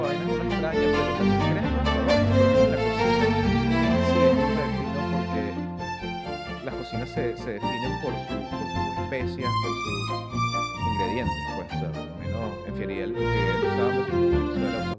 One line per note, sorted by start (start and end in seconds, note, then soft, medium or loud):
0.00 0.19 A1 medium
0.00 0.71 F4 medium
0.00 0.15 D#5 medium
0.04 0.27 F3 medium
0.04 0.27 F4 medium
0.27 0.65 A#1 medium
0.27 0.50 A#3 medium
0.27 0.35 A#4 loud
0.49 0.72 G3 medium
0.49 0.58 G4 medium
0.49 0.60 D5 medium
0.72 1.10 F1 medium
0.72 0.95 A3 medium
0.72 1.17 D4 medium
0.72 0.95 A4 loud
0.95 1.03 F3 medium
0.95 1.18 F4 medium
0.95 1.05 D5 medium
1.17 1.55 G1 medium
1.17 1.40 G3 medium
1.17 1.62 A#3 medium
1.17 1.40 G4 loud
1.40 1.48 D#3 medium
1.40 1.49 D#4 medium
1.40 1.51 D5 medium
1.62 2.01 D2 medium
1.62 1.70 D3 medium
1.62 2.08 C4 medium
1.62 1.71 D4 medium
1.85 2.07 A3 medium
1.85 1.94 A4 loud
1.85 1.96 D5 medium
2.07 2.50 G1 medium
2.07 2.54 A#3 medium
2.07 2.15 D4 loud
2.07 2.17 D5 loud
2.07 2.50 E5 medium
2.30 2.52 C4 medium
2.30 2.53 C5 loud
2.53 2.97 A1 medium
2.53 2.98 A3 medium
2.53 2.61 C4 loud
2.53 2.62 C5 loud
2.53 2.98 F5 medium
2.75 2.98 A3 medium
2.75 2.98 A4 loud
2.97 3.44 G1 medium
2.97 3.21 A#3 medium
2.97 3.88 A#3 medium
2.97 3.21 A#4 loud
2.97 3.87 G5 medium
3.21 3.29 A3 medium
3.21 3.44 A4 loud
3.44 3.89 C2 medium
3.44 3.52 G3 medium
3.44 3.67 G4 loud
3.67 3.89 E3 medium
3.67 3.83 E4 loud
3.84 3.90 D5 medium
3.89 4.36 F2 medium
3.89 4.36 A3 medium
3.89 4.36 C4 medium
3.89 4.37 C5 loud
3.89 4.36 A5 medium
4.35 4.82 C2 medium
4.35 4.71 A3 medium
4.35 4.83 C4 medium
4.35 4.71 A4 medium
4.35 4.83 C6 medium
4.71 4.83 G3 medium
4.71 4.84 G4 medium
4.83 5.59 F2 medium
4.83 5.54 F3 medium
4.83 5.26 A3 medium
4.83 5.56 F4 medium
4.83 5.57 A5 medium
5.31 5.39 C4 medium
5.55 5.63 D4 medium
5.79 5.87 F1 medium
5.79 5.87 F2 soft
5.79 5.87 F3 soft
5.79 5.87 F4 soft
5.79 5.87 A4 soft
5.79 5.87 C5 soft
5.79 6.00 A5 medium
6.02 6.10 F1 medium
6.02 6.10 F2 soft
6.02 6.10 F3 soft
6.02 6.10 F4 soft
6.02 6.10 A4 soft
6.02 6.10 C5 soft
6.02 6.24 G5 medium
6.24 6.33 D2 soft
6.24 6.34 F3 soft
6.24 6.34 F4 soft
6.24 6.33 A4 soft
6.24 6.33 D5 soft
6.24 6.47 F5 medium
6.47 6.55 D2 soft
6.47 6.57 F3 soft
6.47 6.57 F4 soft
6.47 6.56 A4 soft
6.47 6.59 D5 medium
6.47 6.56 D5 soft
6.59 6.70 E5 medium
6.69 6.78 A#1 medium
6.69 6.78 A#2 soft
6.69 6.80 F3 soft
6.69 6.80 F4 soft
6.69 6.78 A4 soft
6.69 6.79 D5 soft
6.69 7.37 F5 medium
6.93 7.01 A#1 medium
6.93 7.01 A#2 soft
6.93 7.02 F3 soft
6.93 7.02 F4 soft
6.93 7.02 A4 soft
6.93 7.02 D5 soft
7.16 7.24 A#1 soft
7.16 7.24 A#2 soft
7.16 7.25 F3 soft
7.16 7.25 F4 soft
7.16 7.25 A4 soft
7.16 7.24 D5 soft
7.38 7.46 A#1 soft
7.38 7.47 A#2 soft
7.38 7.48 F3 soft
7.38 7.48 F4 soft
7.38 7.48 A4 soft
7.38 7.48 D5 soft
7.61 7.69 A#1 medium
7.61 7.70 A#2 medium
7.61 7.71 G3 medium
7.61 7.70 D4 soft
7.61 7.70 G4 soft
7.61 7.70 D5 medium
7.61 7.83 A#5 medium
7.84 7.92 A#1 medium
7.84 7.92 A#2 medium
7.84 7.93 G3 soft
7.84 7.94 D4 soft
7.84 7.93 G4 soft
7.84 7.93 D5 soft
7.84 8.07 A5 medium
8.06 8.15 C2 medium
8.06 8.14 C3 medium
8.06 8.16 C4 medium
8.06 8.16 E4 soft
8.06 8.15 G4 soft
8.06 8.15 C5 soft
8.06 8.29 G5 medium
8.28 8.37 C2 soft
8.28 8.37 C3 medium
8.28 8.38 C4 soft
8.28 8.38 E4 soft
8.28 8.38 G4 medium
8.28 8.38 C5 soft
8.28 8.33 E5 medium
8.40 8.51 G5 medium
8.51 8.60 F1 medium
8.51 8.59 F2 medium
8.51 8.60 C4 medium
8.51 8.59 F4 soft
8.51 8.60 F4 soft
8.51 8.59 C5 medium
8.51 9.19 A5 medium
8.74 8.83 F1 medium
8.74 8.82 F2 medium
8.74 8.83 C4 soft
8.74 8.83 F4 medium
8.74 8.83 F4 soft
8.74 8.83 C5 medium
8.97 9.05 F1 medium
8.97 9.05 F2 medium
8.97 9.06 C4 medium
8.97 9.05 F4 medium
8.97 9.06 F4 medium
8.97 9.05 C5 soft
9.19 9.28 F1 medium
9.19 9.27 F2 medium
9.19 9.27 C4 medium
9.19 9.27 F4 medium
9.19 9.28 F4 soft
9.19 9.28 C5 soft
9.41 9.78 A1 medium
9.41 9.78 A2 medium
9.41 9.63 C6 loud
9.64 9.82 C4 medium
9.64 9.81 F4 medium
9.64 9.82 F4 medium
9.64 9.82 D#5 medium
9.64 9.87 D6 medium
9.86 10.23 A1 medium
9.86 10.23 A2 medium
9.86 10.09 D#6 medium
10.08 10.27 C4 medium
10.08 10.27 F4 medium
10.08 10.27 D#5 medium
10.08 10.16 C6 medium
10.31 10.69 A#1 medium
10.31 10.69 A#2 medium
10.31 10.77 D6 medium
10.55 10.73 A#3 medium
10.55 10.73 D4 medium
10.55 10.73 F4 medium
10.55 10.73 D5 medium
10.78 11.15 F1 medium
10.78 11.15 F2 medium
10.78 11.22 A#5 medium
11.02 11.19 A#3 medium
11.02 11.19 D4 medium
11.02 11.19 F4 medium
11.02 11.19 D5 medium
11.24 11.62 D2 medium
11.24 11.47 A#5 medium
11.48 11.66 A#3 medium
11.48 11.66 D4 medium
11.48 11.66 F4 medium
11.48 11.65 D5 medium
11.48 11.56 A5 medium
11.71 12.09 D#2 medium
11.71 11.79 G5 medium
11.95 12.14 A#3 medium
11.95 12.14 D4 medium
11.95 12.14 G4 soft
11.95 12.14 A#4 soft
11.95 12.03 D#5 medium
12.18 12.58 F1 medium
12.18 12.58 F2 medium
12.18 12.66 C5 medium
12.43 12.62 F3 soft
12.43 12.62 F4 medium
12.43 12.62 F4 soft
12.43 12.62 A4 soft
12.67 13.06 C2 medium
12.67 12.91 G3 medium
12.93 13.17 F3 soft
12.93 13.11 F4 soft
12.93 13.11 A4 medium
13.16 13.60 A#1 medium
13.16 13.60 A#2 medium
13.16 13.60 A#4 medium
13.63 14.09 G1 medium
13.63 14.08 G2 medium
13.63 14.09 G4 medium
13.63 14.06 A#4 medium
14.08 14.18 F1 medium
14.08 14.16 F2 medium
14.08 14.17 F4 medium
14.08 14.33 F4 medium
14.08 14.54 C5 medium
14.31 14.39 D2 medium
14.31 14.40 D2 medium
14.31 14.40 D4 medium
14.31 14.56 D4 medium
14.54 14.62 C2 medium
14.54 14.63 C2 medium
14.54 14.77 C4 medium
14.54 14.79 C4 medium
14.54 14.94 F5 medium
14.77 14.94 F1 medium
14.77 14.94 F2 medium
14.77 14.94 F4 medium